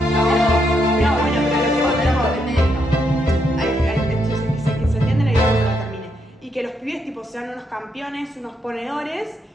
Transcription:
Already playing: double bass section D2, french horn section A3, cello section F4, violin section F5
0.13 viola section F4 A4, violin section A5
0.47 double bass section D2, viola section F4 A4, violin section A5, taiko
0.82 viola section F4 A4, violin section A5
1.00 taiko
1.17 double bass section D2, french horn section F3, cello section D4, viola section F4 A4, violin section D5 A5
1.52 viola section F4 A4, violin section A5
1.87 double bass section D2, viola section F4 A4, violin section A5
2.05 taiko
2.22 french horn section D3, cello section B3, viola section F4 A4, violin section B4 A5
2.56 double bass section C2, french horn section E3, cello section C4, viola section G4 C5, violin section C5 E5, taiko
2.91 viola section G4 C5, violin section E5, taiko mid
3.10 taiko mid
3.25 double bass section C2, viola section G4 C5, violin section E5, taiko
3.44 taiko mid
3.60 french horn section G3, cello section E4, viola section G4 C5, violin section E5
3.79 taiko
3.96 double bass section A1, timpani A2, french horn section C3, cello section A3, viola section A4 C5, violin section A4 E5, taiko mid
4.05 timpani A2
4.12 timpani A2
4.19 timpani A2
4.27 timpani A2, violin section E5
4.31 timpani A2, viola section A4 C5
4.42 timpani A2
4.49 timpani A2, taiko mid
4.57 timpani A2
4.64 double bass section A1, timpani A2, viola section A4 C5, violin section E5, taiko mid
4.72 timpani A2
4.79 timpani A2
4.84 timpani A2, taiko
4.94 timpani A2
5.01 timpani A2, viola section A4 C5, violin section E5, taiko mid
5.09 timpani A2
5.17 timpani A2
5.25 timpani A2
5.35 double bass section A1, timpani A2, french horn section A3, cello section A3, viola section A4 C5, violin section E5 A5, taiko

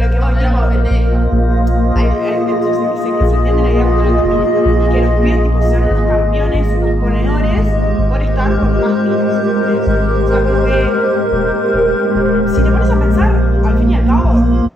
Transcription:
Already playing: sub bass A#1, ambient pad A#3 F4 A#4 C5 D#5
0.88 sub bass A#1, ambient pad G#4
1.32 sub bass A#1
1.95 sub bass A#1
3.20 sub bass A#1
4.23 sub bass F1
4.65 sub bass A#1
5.90 sub bass G#1, ambient pad G#3
6.53 sub bass G#1
6.72 ambient pad G4
7.21 ambient pad C5
7.56 sub bass G#1
7.64 ambient pad A#4
7.98 sub bass G#1
8.61 sub bass G#1
9.86 sub bass G#1
11.32 sub bass D#1
11.73 sub bass D#1
12.15 sub bass D#1
12.57 sub bass A#1, ambient pad A#3
13.20 sub bass A#1
13.31 ambient pad F4
13.88 ambient pad G#4
14.23 sub bass A#1
14.52 ambient pad D#5
14.65 sub bass A#1

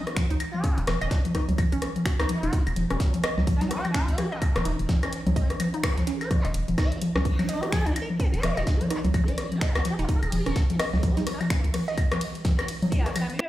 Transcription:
0.07 cross-stick, closed hi-hat
0.17 finger snap, kick, snare, closed hi-hat, high tom
0.30 fm bass C#2, synth arpeggio sound D#4, closed hi-hat
0.40 closed hi-hat, claves
0.54 high tom
0.64 synth arpeggio sound C#4, kick, closed hi-hat
0.78 fm bass D#1, closed hi-hat
0.87 fm bass D#1, cross-stick, snare, closed hi-hat, high tom
1.01 fm bass D#1, synth arpeggio sound D#5, closed hi-hat, claves
1.11 kick, snare, closed hi-hat
1.25 closed hi-hat, high tom
1.35 synth arpeggio sound D#4, kick, cross-stick, closed hi-hat
1.49 fm bass C#2, closed hi-hat, low conga
1.58 kick, closed hi-hat, high tom, claves
1.72 fm bass A#1, synth arpeggio sound C#4, closed hi-hat
1.82 cross-stick, closed hi-hat
1.96 closed hi-hat, high tom
2.05 synth arpeggio sound F#4, finger snap, kick, snare, closed hi-hat
2.19 fm bass C#2, synth arpeggio sound D#4, cross-stick, snare, closed hi-hat, claves
2.29 closed hi-hat, high tom
2.43 fm bass D#1, synth arpeggio sound D#4, closed hi-hat
2.53 synth arpeggio sound D#4, kick, closed hi-hat
2.67 fm bass D#1, closed hi-hat, claves
2.76 fm bass D#1, closed hi-hat, high tom
2.90 fm bass D#1, synth arpeggio sound C#4, cross-stick, closed hi-hat
3.00 kick, snare, closed hi-hat
3.14 closed hi-hat, high tom
3.24 synth arpeggio sound D#5, cross-stick, closed hi-hat, claves
3.38 fm bass C#2, snare, low conga
3.47 kick, closed hi-hat, high tom
3.61 synth arpeggio sound D#4, snare, closed hi-hat, low conga
3.71 cross-stick, closed hi-hat
3.85 closed hi-hat, high tom, claves
3.94 synth arpeggio sound C#4, finger snap, kick, snare, closed hi-hat
4.08 fm bass C#2, closed hi-hat
4.18 cross-stick, closed hi-hat, high tom
4.32 synth arpeggio sound D#5
4.42 kick, closed hi-hat, claves
4.56 fm bass D#1, cross-stick, closed hi-hat, high tom
4.65 fm bass D#1, synth arpeggio sound D#4, closed hi-hat
4.79 fm bass D#1, closed hi-hat
4.89 kick, snare, closed hi-hat, high tom
5.03 synth arpeggio sound C#4, cross-stick, closed hi-hat, claves
5.13 closed hi-hat
5.27 fm bass C#2, closed hi-hat, high tom, low conga
5.36 synth arpeggio sound D#5, kick, closed hi-hat
5.50 cross-stick, closed hi-hat
5.60 closed hi-hat, high tom, claves
5.74 synth arpeggio sound D#4, closed hi-hat
5.83 finger snap, kick, cross-stick, snare, closed hi-hat
5.97 fm bass C#2, snare, closed hi-hat, high tom
6.07 synth arpeggio sound C#4, snare, closed hi-hat
6.21 snare, closed hi-hat, claves
6.31 kick, cross-stick, closed hi-hat, high tom
6.45 fm bass D#1, synth arpeggio sound D#5, closed hi-hat
6.54 fm bass D#1, closed hi-hat
6.68 fm bass D#1, closed hi-hat, high tom
6.78 synth arpeggio sound D#4, kick, cross-stick, snare, closed hi-hat, claves
6.92 closed hi-hat
7.02 closed hi-hat, high tom
7.15 fm bass C#2, synth arpeggio sound C#4, cross-stick, snare, low conga
7.25 kick, closed hi-hat
7.39 snare, closed hi-hat, high tom, low conga, claves
7.49 synth arpeggio sound D#5, closed hi-hat
7.63 cross-stick, closed hi-hat
7.72 finger snap, kick, snare, closed hi-hat, high tom
7.86 fm bass C#2, synth arpeggio sound D#4, closed hi-hat
7.96 closed hi-hat, claves
8.10 high tom
8.20 synth arpeggio sound C#4, kick, closed hi-hat
8.34 fm bass D#1, closed hi-hat
8.43 fm bass D#1, cross-stick, closed hi-hat, high tom
8.57 fm bass D#1, synth arpeggio sound D#5, closed hi-hat, claves
8.67 kick, snare, closed hi-hat
8.81 closed hi-hat, high tom
8.90 synth arpeggio sound D#4, cross-stick, closed hi-hat
9.05 fm bass C#2, closed hi-hat, low conga
9.14 kick, closed hi-hat, high tom, claves
9.28 fm bass A#1, synth arpeggio sound C#4, closed hi-hat
9.38 cross-stick, closed hi-hat
9.52 closed hi-hat, high tom
9.61 synth arpeggio sound D#5, finger snap, kick, snare, closed hi-hat
9.75 fm bass C#2, synth arpeggio sound F#4, cross-stick, snare, closed hi-hat, claves
9.85 snare, closed hi-hat, high tom
9.99 fm bass D#1, synth arpeggio sound D#4, snare, closed hi-hat
10.09 synth arpeggio sound D#4, kick, closed hi-hat
10.23 fm bass D#1, closed hi-hat, claves
10.32 fm bass D#1, closed hi-hat, high tom, ride
10.46 fm bass D#1, synth arpeggio sound C#4, cross-stick, closed hi-hat
10.56 kick, snare, closed hi-hat
10.70 closed hi-hat, high tom
10.79 synth arpeggio sound D#5, cross-stick, closed hi-hat, ride, claves
10.93 fm bass C#2, snare, low conga
11.03 kick, closed hi-hat, high tom
11.17 synth arpeggio sound D#4, snare, closed hi-hat, low conga
11.27 cross-stick, closed hi-hat, ride
11.41 closed hi-hat, high tom, claves
11.50 synth arpeggio sound C#4, finger snap, kick, snare, closed hi-hat
11.64 fm bass C#2, closed hi-hat
11.74 cross-stick, closed hi-hat, high tom, ride
11.88 synth arpeggio sound D#5
11.98 kick, closed hi-hat, claves
12.12 cross-stick, closed hi-hat, high tom
12.21 closed hi-hat, ride
12.35 closed hi-hat
12.45 kick, snare, closed hi-hat, high tom
12.59 cross-stick, closed hi-hat, claves
12.68 closed hi-hat, ride
12.82 closed hi-hat, high tom, low conga
12.92 kick, closed hi-hat
13.06 cross-stick, closed hi-hat
13.16 closed hi-hat, high tom, ride, claves
13.30 closed hi-hat

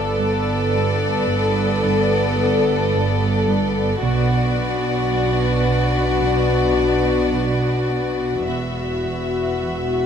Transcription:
Already playing: double bass section G1, cello section G2, french horn section B3 A4, viola section B3, ambient pad A4 B4 D5, violin section A4 D5 A5 D6 E6
0.18 cello section G2
0.73 cello section G3
1.28 cello section G2
1.83 cello section G2
1.95 violin section D#6
2.39 cello section G2
2.94 cello section G2
3.48 cello section G2
4.03 double bass section B1, cello section B2, viola section B3, french horn section D4 F#4, violin section F#4 D5, ambient pad F#4 B4 D5
4.58 cello section B2
5.13 cello section B3
5.68 cello section B2
6.22 cello section B2
6.77 cello section B2
7.32 cello section B2
7.89 cello section B2
8.46 double bass section E1, cello section E2, french horn section B3 F#4, viola section B3, ambient pad F#4 B4 E5, violin section F#4 E5
9.05 cello section E2
9.63 cello section E3

